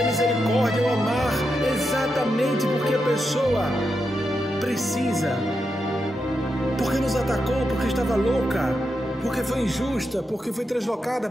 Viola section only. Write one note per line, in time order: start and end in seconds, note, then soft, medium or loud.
0.00 0.16 C4 soft
0.15 0.66 A3 soft
0.15 0.66 E4 soft
0.66 1.17 C4 soft
1.18 1.67 C4 soft
1.18 1.67 F#4 soft
1.70 2.25 D4 soft
1.70 2.25 A4 soft
2.25 2.83 C4 soft
2.25 2.83 F#4 soft
2.84 3.46 D4 soft
2.84 3.46 A4 soft
3.44 4.06 B3 soft
3.44 4.05 F4 soft
4.10 4.77 D4 soft
4.10 4.76 G4 soft
4.76 5.47 B3 soft
4.76 5.47 F4 soft
5.47 6.17 D4 soft
5.47 6.17 G4 soft
6.15 9.89 C4 soft
6.15 9.88 E4 soft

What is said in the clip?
a misericórdia, o amar exatamente porque a pessoa precisa, porque nos atacou, porque estava louca, porque foi injusta, porque foi translocada,